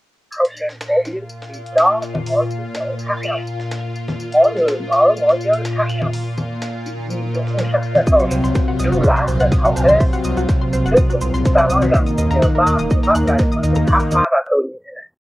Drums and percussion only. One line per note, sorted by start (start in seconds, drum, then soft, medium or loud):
0.33 tambourine medium
0.45 closed hi-hat soft
0.57 tambourine medium
0.69 snare soft
0.81 snare loud
0.81 tambourine medium
1.05 snare medium
1.05 tambourine medium
1.29 tambourine medium
1.42 snare medium
1.54 tambourine medium
1.66 closed hi-hat soft
1.78 snare loud
1.78 tambourine medium
2.02 snare soft
2.02 tambourine medium
2.15 low conga medium
2.26 open hi-hat medium
2.50 tambourine medium
2.75 snare loud
2.75 tambourine medium
2.99 tambourine medium
3.23 tambourine medium
3.47 tambourine medium
3.60 snare soft
3.71 snare loud
3.71 tambourine medium
3.96 tambourine medium
4.08 snare soft
4.08 low conga medium
4.20 tambourine medium
4.32 closed hi-hat soft
4.44 tambourine medium
4.57 snare soft
4.68 snare loud
4.68 tambourine medium
4.92 snare medium
4.92 tambourine medium
5.17 tambourine medium
5.29 snare medium
5.41 tambourine medium
5.53 closed hi-hat soft
5.65 snare loud
5.65 tambourine medium
5.89 snare soft
5.89 tambourine medium
6.02 low conga medium
6.13 open hi-hat medium
6.38 tambourine medium
6.38 low conga medium
6.62 snare loud
6.62 tambourine medium
6.86 tambourine medium
7.10 tambourine medium
7.34 tambourine medium
7.47 snare soft
7.59 snare loud
7.59 tambourine medium
7.83 tambourine medium
7.95 snare soft
7.95 low conga medium
8.07 kick loud
8.07 tambourine medium
8.07 cabasa medium
8.19 closed hi-hat soft
8.19 cabasa soft
8.31 tambourine medium
8.31 cabasa medium
8.44 snare soft
8.44 cabasa soft
8.55 kick loud
8.55 snare loud
8.55 tambourine medium
8.55 cabasa medium
8.79 snare medium
8.79 tambourine medium
8.79 cabasa medium
8.93 cabasa soft
9.04 kick loud
9.04 tambourine medium
9.04 cabasa soft
9.16 snare medium
9.16 cabasa soft
9.28 tambourine medium
9.28 cabasa medium
9.40 closed hi-hat soft
9.40 cabasa soft
9.52 kick loud
9.52 snare loud
9.52 tambourine medium
9.52 cabasa medium
9.65 cabasa soft
9.76 snare soft
9.76 tambourine medium
9.76 cabasa medium
9.88 low conga medium
9.88 cabasa soft
10.00 kick loud
10.00 open hi-hat medium
10.00 cabasa soft
10.13 cabasa soft
10.24 tambourine medium
10.24 cabasa medium
10.37 cabasa soft
10.49 kick loud
10.49 snare loud
10.49 tambourine medium
10.49 cabasa medium
10.73 tambourine medium
10.73 cabasa medium
10.86 cabasa soft
10.97 kick loud
10.97 tambourine medium
10.97 cabasa medium
11.10 cabasa soft
11.21 tambourine medium
11.21 cabasa medium
11.34 snare soft
11.34 cabasa soft
11.45 kick loud
11.45 snare loud
11.45 tambourine medium
11.45 cabasa soft
11.58 cabasa soft
11.70 tambourine medium
11.70 cabasa medium
11.82 snare soft
11.82 low conga medium
11.82 cabasa soft
11.94 kick loud
11.94 tambourine medium
11.94 cabasa soft
12.06 closed hi-hat soft
12.06 cabasa soft
12.18 tambourine medium
12.18 cabasa medium
12.31 snare soft
12.31 cabasa soft
12.42 kick loud
12.42 snare loud
12.42 tambourine medium
12.42 cabasa soft
12.66 snare medium
12.66 tambourine medium
12.66 cabasa medium
12.79 cabasa soft
12.90 kick loud
12.90 tambourine medium
12.90 cabasa soft
13.03 snare medium
13.03 cabasa soft
13.15 tambourine medium
13.15 cabasa medium
13.27 closed hi-hat soft
13.27 cabasa soft
13.38 kick loud
13.38 snare loud
13.38 tambourine medium
13.38 cabasa soft
13.52 cabasa soft
13.63 snare soft
13.63 tambourine medium
13.63 cabasa medium
13.75 low conga medium
13.75 cabasa soft
13.87 kick loud
13.87 open hi-hat medium
13.87 cabasa soft
13.99 cabasa soft
14.11 tambourine medium
14.11 low conga medium
14.11 cabasa medium